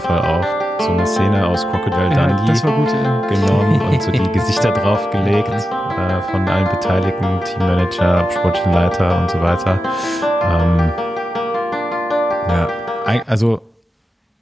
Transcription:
Already playing: D4 F4 G4
0.04 C4
0.23 G4
0.42 D4
0.60 G4
0.79 A3
0.98 F4
1.16 C4
1.35 F4
1.54 C4
1.73 A4
1.92 C4
2.11 F4
2.29 C4
2.48 F4
2.67 A3
2.86 F4
3.05 C4
3.23 F4
3.42 A3
3.61 F4
3.80 A3
4.00 E4
4.19 A3
4.37 F4
4.56 D4
4.75 G4
4.95 A#3
5.14 G4
5.33 A#3
5.52 G4
5.71 C4
5.90 E4
6.09 C4
6.28 E4
6.47 D4
6.66 F4
6.85 A#3
7.04 G4
7.23 A#3
7.41 G4
7.60 A#3
7.79 F4
7.98 D4
8.17 F4
8.35 D4
8.54 G4
8.73 A#3
8.91 G4
9.10 A#3
9.28 G4
9.47 C4
9.66 E4
9.84 C4
10.03 E4
10.22 D4
10.41 F4
10.59 A#3
10.79 G4
10.98 A#3
11.16 G4
11.35 A#3
11.54 F4
11.72 D4
11.92 F4
12.10 D4
12.30 G4
12.49 A#3
12.69 G4
12.87 A#3
13.06 G4

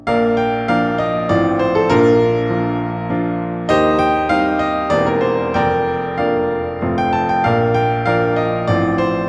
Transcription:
0.07 A#1 A#2 A#4 D5 F5
0.37 G5
0.68 F3 A#3 D4 A#4 D5 F5
0.98 D#5
1.29 A1 A2 F3 C4 F4 D5
1.59 C5
1.75 A4
1.89 A#1 A#2 D4 F4 A#4
2.50 F3 D4 F4
3.10 F3 D4 F4
3.69 D#2 D#3 G4 C5 D#5
3.99 G5
4.29 G3 C4 D#4 F5
4.59 D#5
4.90 E1 E2 A#3 C4 G4 D5
5.06 A#4
5.21 C5
5.54 F1 F2 A#4 D5 G5
6.18 A#3 D4 F4 A#4 D5 F5
6.82 F1 F2 A3 C4 F4
6.98 G5
7.13 A5
7.29 G5
7.44 A#1 A#2 A#4 D5 F5
7.74 G5
8.06 F3 D4 F4 A#4 D5 F5
8.36 D#5
8.67 A1 A2 F3 C4 F4 D5
8.98 C5

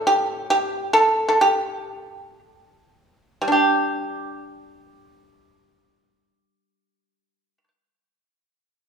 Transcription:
Already playing: A2 D3
0.07 G4
0.50 G4
0.93 A4
1.29 A4
1.41 G4
3.42 G3
3.48 D4
3.52 G4

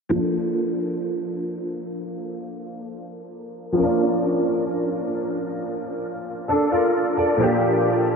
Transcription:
0.09 F3 A#3 D4
0.15 A4
3.72 F3 A#3 C#4
3.78 A#4
3.83 D4
6.48 D4 A4
6.71 F4 A#4
7.17 A4 D5
7.37 A#2 F3 A#3
7.41 D4 G4

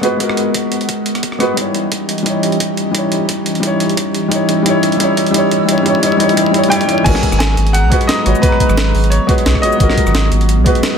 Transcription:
Already playing: G#3 B3 F#4 A#4 B4 F#5
0.00 G#3 B3 F#4, closed hi-hat
0.05 B4
0.17 G#3 B3, kick, closed hi-hat
0.21 F#4 A#4
0.29 cross-stick
0.37 closed hi-hat
0.54 kick, closed hi-hat
0.72 closed hi-hat
0.81 closed hi-hat
0.89 kick, closed hi-hat
1.06 closed hi-hat
1.15 cross-stick, closed hi-hat
1.23 kick, closed hi-hat
1.32 cross-stick
1.39 G#3 B3 F#4 B4, cross-stick, closed hi-hat
1.54 E3 G3 C#4 D#4 G4 D#5, kick, closed hi-hat
1.59 E4 C#5
1.75 closed hi-hat
1.92 kick, closed hi-hat
2.09 closed hi-hat
2.18 closed hi-hat
2.23 G3 D#4, kick, closed hi-hat
2.27 E4 C#5
2.43 closed hi-hat
2.52 closed hi-hat
2.60 kick, closed hi-hat
2.77 closed hi-hat
2.91 G3 D#4, kick, closed hi-hat
2.96 E4 C#5
3.12 closed hi-hat
3.29 kick, closed hi-hat
3.46 closed hi-hat
3.55 closed hi-hat
3.60 G3 D#4, kick, closed hi-hat
3.65 E4 C#5
3.80 closed hi-hat
3.89 closed hi-hat
3.97 kick, closed hi-hat
4.14 closed hi-hat
4.28 G3 D#4 E6, kick, closed hi-hat
4.33 E4 C#5
4.49 kick, closed hi-hat
4.63 G3 D#4, kick, closed hi-hat
4.67 E4 C#5
4.83 kick, closed hi-hat
4.92 closed hi-hat
4.97 G3 D#4, kick, closed hi-hat
5.01 E4 C#5
5.17 kick, closed hi-hat
5.26 closed hi-hat
5.31 G3 D#4, kick, closed hi-hat
5.36 E4 C#5
5.51 kick, closed hi-hat
5.65 G3 D#4, kick, closed hi-hat
5.70 E4 C#5
5.78 kick
5.83 G3 D#4, kick, closed hi-hat
5.87 E4 C#5
5.95 kick
6.00 G3 D#4, kick, closed hi-hat
6.04 E4 C#5
6.12 kick
6.17 G3 D#4, kick, closed hi-hat
6.21 E4 C#5
6.29 kick, closed hi-hat
6.34 G3 D#4, kick, closed hi-hat
6.39 E4 C#5
6.46 kick
6.51 G3 D#4, kick, closed hi-hat
6.56 E4 C#5
6.64 kick, closed hi-hat
6.68 G3 D#4 G5, kick, closed hi-hat
6.73 E4 C#5
6.81 kick, closed hi-hat
6.85 G3 D#4, kick, closed hi-hat
6.90 E4 C#5
6.98 kick
7.02 G#1 F#3 G#3 B3 G#4 G#5 A#5, kick, closed hi-hat, crash, shaker
7.07 F#4 A#4
7.15 cross-stick, snare
7.23 kick, closed hi-hat, shaker
7.32 G#1, cross-stick, shaker
7.39 G#5, snare, closed hi-hat, shaker
7.57 G#1, closed hi-hat, shaker
7.67 closed hi-hat
7.73 F#5, closed hi-hat, shaker
7.84 B1
7.90 G#3 B3 F#4 B4, kick, closed hi-hat
8.01 closed hi-hat
8.07 D#5, snare, closed hi-hat, shaker
8.24 G#1 G#3 B3 F#4 C#5, cross-stick, closed hi-hat, shaker
8.35 shaker
8.39 G#3 B3 B4, kick, closed hi-hat, shaker
8.44 F#4 A#5
8.52 cross-stick
8.60 kick, closed hi-hat, shaker
8.70 G#1, cross-stick, shaker
8.78 snare, closed hi-hat, shaker
8.95 G#1, open hi-hat, shaker
9.04 closed hi-hat
9.10 C#5, closed hi-hat, shaker
9.27 G#3 B3 F#4 B4, kick, closed hi-hat
9.38 closed hi-hat
9.46 B1, snare, closed hi-hat, shaker
9.55 kick, cross-stick
9.61 G#3 B3 F#4 C#5 D#5, closed hi-hat, shaker
9.72 shaker
9.77 G#1 G#3 B3, kick, closed hi-hat, shaker
9.81 F#4 A#4
9.90 cross-stick, snare
9.97 kick, closed hi-hat, shaker
10.07 G#1, cross-stick, shaker
10.15 snare, closed hi-hat, shaker
10.32 G#1, closed hi-hat, shaker
10.41 closed hi-hat
10.49 closed hi-hat, shaker
10.58 B1
10.64 G#3 B3 F#4 B4, kick, closed hi-hat
10.75 closed hi-hat
10.83 snare, closed hi-hat, shaker

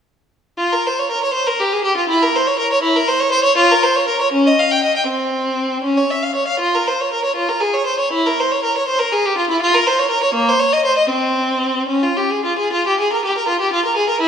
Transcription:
0.58 F4
0.73 A#4
0.86 C5
0.99 C#5
1.11 A#4
1.23 C#5
1.33 C5
1.47 A#4
1.60 G4
1.72 G#4
1.84 G4
1.97 F4
2.09 E4
2.22 A#4
2.35 C5
2.47 C#5
2.59 A#4
2.72 C#5
2.83 E4
2.96 A#4
3.08 C5
3.20 C#5
3.32 C5
3.44 C#5
3.57 F4
3.71 A#4
3.83 C5
3.96 C#5
4.08 A#4
4.21 C#5
4.32 C#4
4.46 D#5
4.59 F5
4.71 G5
4.83 D#5
4.97 G5
5.07 C4
5.84 C#4
5.97 C#5
6.10 E5
6.22 F5
6.35 C#5
6.48 F5
6.60 F4
6.74 A#4
6.87 C5
7.00 C#5
7.13 A#4
7.25 C#5
7.36 F4
7.49 A#4
7.60 G#4
7.73 C#5
7.86 C5
7.99 C#5
8.12 E4
8.26 A#4
8.40 C5
8.52 C#5
8.64 A#4
8.77 C#5
8.88 C5
8.99 A#4
9.12 G#4
9.25 G4
9.37 F4
9.50 E4
9.62 F4
9.74 A#4
9.87 C5
9.98 C#5
10.11 A#4
10.23 C#5
10.34 A#3
10.48 C5
10.60 C#5
10.73 D#5
10.85 C5
10.98 D#5
11.10 C4
11.88 C#4
12.03 F4
12.16 G4
12.30 G#4
12.45 F4
12.58 G#4
12.73 F4
12.87 G4
13.00 G#4
13.13 A#4
13.25 G4
13.37 A#4
13.48 F4
13.60 G4
13.73 F4
13.85 A#4
13.97 G#4
14.09 A#4
14.21 E4

